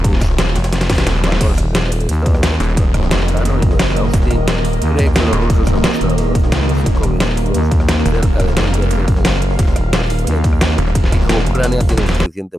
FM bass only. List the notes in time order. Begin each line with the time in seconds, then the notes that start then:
0.56 F1
1.58 D#1
2.09 D#2
3.62 F#1
4.31 D#1
4.82 D#2
6.01 D#1
7.03 D#1
7.54 D#2
9.08 F#1
9.76 D#1
10.27 D#2
11.46 F1